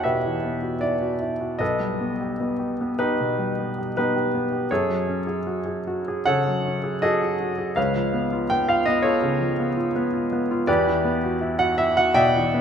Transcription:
Already playing: E2 E3 B3 E4 F#4 G4 B4 C#5 D5 E5 F#5 G5 A5
0.04 B2 G4 B4 E5
0.26 E3
0.44 B3
0.62 F#4
0.81 E4 D5
1.02 F#4
1.21 E4
1.40 F#4
1.59 B1 A4 B4 D#5
1.80 G3
2.00 B3
2.21 G4
2.40 B3
2.59 G4
2.81 B3
2.99 D#4 G4 B4
3.20 B2
3.39 G3
3.59 B3
3.78 G4
3.97 B3 D#4 G4 B4
4.16 G4
4.35 B3
4.53 G4
4.71 F#2 G#4 A4 C#5
4.90 F#3
5.07 C#4
5.27 G#4
5.47 F#4
5.66 G#4
5.87 F#4
6.08 G#4
6.25 C#3 A4 C#5 F#5
6.47 F#3
6.65 C#4
6.84 G#4
7.02 F#4 G#4 A4 D#5
7.22 G#4
7.40 F#4
7.58 G#4
7.76 C#2 B4 C#5 F5
7.96 F3
8.13 B3
8.33 F4
8.50 B3 G5
8.69 F4 F5
8.86 B3 D#5
9.02 F4 A4 C#5
9.22 C#3
9.41 F3
9.60 B3
9.77 F4
9.96 B3
10.14 F4
10.32 B3
10.51 F4
10.67 E2 G4 B4 D5
10.88 E3
11.05 B3
11.24 F#4
11.41 E4
11.59 F#4 F#5
11.78 E4 E5
11.97 F#4 F#5
12.14 B2 D5 E5 G5
12.36 E3
12.54 B3

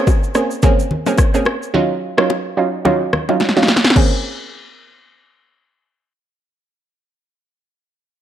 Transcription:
Already playing: A#3 C4 C#4 G#4
0.07 kick, high bongo, shaker
0.24 shaker
0.35 A#3 C4 C#4 G#4, cross-stick, shaker
0.51 shaker
0.62 A#3 C4 C#4 G#4, kick, low bongo, low conga, shaker
0.80 shaker
0.91 low conga
1.06 A#3 C4 C#4 G#4, low bongo, shaker
1.18 kick, cross-stick, high bongo, shaker
1.34 A#3 C4 C#4 G#4, shaker
1.45 cross-stick, high bongo
1.63 shaker
1.74 F#3 C#4 D#4 F4, low conga
2.17 F#3 C#4 D#4 F4, cross-stick
2.30 high bongo
2.57 F#3 C#4 D#4 F4
2.85 F#3 C#4 D#4 F4, low bongo, low conga
3.13 cross-stick, low conga
3.29 F#3 C#4 D#4 F4, low bongo
3.40 snare, high bongo
3.49 snare
3.56 F#3 C#4 D#4 F4, snare
3.63 snare
3.68 snare, high bongo
3.76 snare
3.84 snare
3.90 snare
3.95 A#3 C4 C#4 G#4, kick, crash, low conga

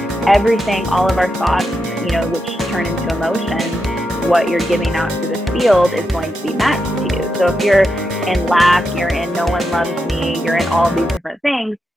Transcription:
Already playing: G#3 A#3 C#4 F4 G#4 C#5
0.09 A#1, closed hi-hat, cowbell
0.22 A#3 C#4 F4 G#4 A#4, closed hi-hat
0.34 muted clean electric guitar stroke, kick, closed hi-hat
0.47 A#3, closed hi-hat
0.59 A#1, snare, cowbell
0.72 G#3, closed hi-hat
0.85 G#1, muted clean electric guitar stroke, closed hi-hat
0.97 C4, closed hi-hat
1.09 A#1 A#3 F4 G#4 C#5, kick, closed hi-hat, cowbell
1.22 muted clean electric guitar stroke, closed hi-hat
1.34 G#3, closed hi-hat
1.47 C#2 A#3 F4 G#4 C#5, kick, closed hi-hat
1.59 C4, snare, cowbell
1.72 A#1, closed hi-hat
1.84 A#2, muted clean electric guitar stroke, closed hi-hat
1.97 C#4, closed hi-hat
2.09 A#1, kick, closed hi-hat, cowbell
2.22 C#4, closed hi-hat
2.34 muted clean electric guitar stroke, closed hi-hat
2.47 A#3, closed hi-hat
2.59 C2 A#3 F4 G#4 C#5, snare, cowbell
2.72 G#3, closed hi-hat
2.85 G#1, muted clean electric guitar stroke, closed hi-hat
2.98 C4, closed hi-hat
3.09 A#1 A#3 F4 G#4 D#5, kick, closed hi-hat, cowbell
3.23 muted clean electric guitar stroke, closed hi-hat
3.35 G#3, closed hi-hat
3.47 C2 A#3, closed hi-hat
3.59 C4, snare, cowbell
3.72 A#1, closed hi-hat
3.84 A#2 A#3 F4 G#4 A#4, muted clean electric guitar stroke, kick, closed hi-hat
3.97 C#4, closed hi-hat
4.10 A#1, closed hi-hat, cowbell
4.22 A#3 C#4 F4 G#4 C#5, closed hi-hat
4.35 muted clean electric guitar stroke, closed hi-hat
4.47 A#3, closed hi-hat
4.60 A#1, snare, cowbell
4.72 G#3, closed hi-hat
4.84 G#1 G#3 C4 D#4 G4 C5, muted clean electric guitar stroke, kick, open hi-hat
4.97 C4, closed hi-hat
5.10 closed hi-hat, cowbell
5.23 muted clean electric guitar stroke, closed hi-hat
5.34 G#3, closed hi-hat
5.47 A#1 G#3 A#3 D#4 G4 C5, kick, closed hi-hat
5.60 C4, snare, cowbell
5.72 G#1, closed hi-hat
5.85 G#2, muted clean electric guitar stroke, closed hi-hat
5.97 D#4, closed hi-hat
6.10 G2, kick, closed hi-hat, cowbell
6.23 D#4, closed hi-hat
6.35 muted clean electric guitar stroke, closed hi-hat
6.47 A#3, closed hi-hat
6.59 G#1 G#3 D#4 G4 A#4, snare, cowbell
6.72 G#3, closed hi-hat
6.85 G1, muted clean electric guitar stroke, closed hi-hat
6.97 C4, closed hi-hat
7.09 G#1 G#3 D#4 G4 C5, kick, closed hi-hat, cowbell
7.22 muted clean electric guitar stroke, closed hi-hat
7.34 G#3, closed hi-hat
7.47 G1 A#3, closed hi-hat
7.60 C4, snare, cowbell
7.72 G#1, closed hi-hat
7.84 G#2 G#3 D#4 G4 A#4, muted clean electric guitar stroke, kick, closed hi-hat
7.97 D#4, closed hi-hat
8.10 G#2, closed hi-hat, cowbell
8.22 G#3 D#4 G4 D#5, closed hi-hat
8.35 muted clean electric guitar stroke, kick, closed hi-hat
8.48 A#3, closed hi-hat
8.60 G#1 G#4 C5, snare, cowbell
8.73 G#3, closed hi-hat
8.85 C#2 C5 D#5, muted clean electric guitar stroke, closed hi-hat
8.97 C4, closed hi-hat
9.09 D#2 D#3 A#3 C#4 D#4 G4 C#5, kick, closed hi-hat, cowbell
9.22 muted clean electric guitar stroke, closed hi-hat
9.35 G3, closed hi-hat
9.47 G2 A#3 D#4 G4 C5, kick, closed hi-hat
9.60 C4, snare, cowbell
9.72 D#2, closed hi-hat
9.85 D#3, muted clean electric guitar stroke, closed hi-hat
9.97 C#4, closed hi-hat
10.10 D#2, kick, closed hi-hat, cowbell
10.22 C#4, closed hi-hat
10.35 muted clean electric guitar stroke, closed hi-hat
10.47 A#3, closed hi-hat
10.59 F2 A#3 D#4 G4 C#5, snare, cowbell
10.72 G3, closed hi-hat
10.85 C#2, muted clean electric guitar stroke, closed hi-hat
10.97 C4, closed hi-hat
11.09 D#2 C3 A#3 D#4 G4 C#5, kick, closed hi-hat, cowbell

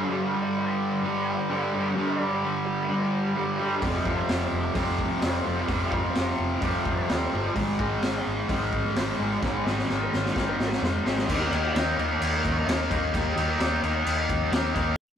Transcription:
Already playing: G3
0.09 G2 D3 G3
0.33 D3 G3
1.02 G2 D3 G3
1.49 G2 D3 G3
1.73 D3 G3
1.96 G2 D3 G3
2.19 D3 G3
2.89 G2 D3 G3
3.35 G2 D3 G3
3.59 D3 G3
3.82 F1 F2 C3 F3, kick, open hi-hat
4.05 F1 C3 F3, kick
4.28 F1, snare, open hi-hat
4.51 F1
4.75 F1 F2 C3 F3, kick, open hi-hat
4.99 kick
5.21 F1 F2 C3 F3, snare, open hi-hat
5.44 F1 C3 F3
5.68 F1 F2 C3 F3, kick, open hi-hat
5.92 F1 C3 F3, kick
6.15 F1, snare, open hi-hat
6.39 F1
6.61 F1 F2 C3 F3, kick, open hi-hat
6.85 F1, kick
7.09 D#2 F2 C3 F3, snare, open hi-hat
7.32 G1 C3 F3
7.55 G#1 G#2 D#3 G#3, kick, open hi-hat
7.79 G#1 D#3 G#3, kick
8.02 G#1, snare, open hi-hat
8.26 G#1
8.49 G#1 G#2 D#3 G#3, kick, open hi-hat
8.73 kick
8.96 G#1 G#2 D#3 G#3, snare, open hi-hat
9.20 G#1 D#3 G#3
9.43 G#1 G#2 D#3 G#3, kick, snare
9.66 G#1 D#3 G#3, snare
9.78 snare
9.89 G#1, snare
10.14 G#1, snare
10.26 snare
10.35 G#1 G#2 D#3 G#3, kick, snare
10.59 G#1, snare
10.72 snare
10.82 F2 G#2 D#3 G#3, snare
11.05 G#1 D#3 G#3, snare
11.18 snare
11.28 D#2 D#3 A#3 D#4, kick, crash
11.52 D#2 A#3 D#4, crash
11.75 D#2 D#3 A#3 D#4, snare, crash
11.98 D#2 A#3 D#4, crash
12.21 D#2, crash
12.45 D#2, kick, crash
12.67 D#2 D#3 A#3 D#4, snare, crash
12.90 D#2 A#3 D#4, kick, crash
13.14 D#2 D#3 A#3 D#4, kick, crash
13.36 D#2 A#3 D#4, crash
13.59 D#2 D#3 A#3 D#4, snare, crash
13.82 D#2 A#3 D#4, crash
14.06 D#2, crash
14.29 D#2, kick, crash
14.52 D#2 D#3 A#3 D#4, snare, crash
14.75 D#2 A#3 D#4, kick, crash

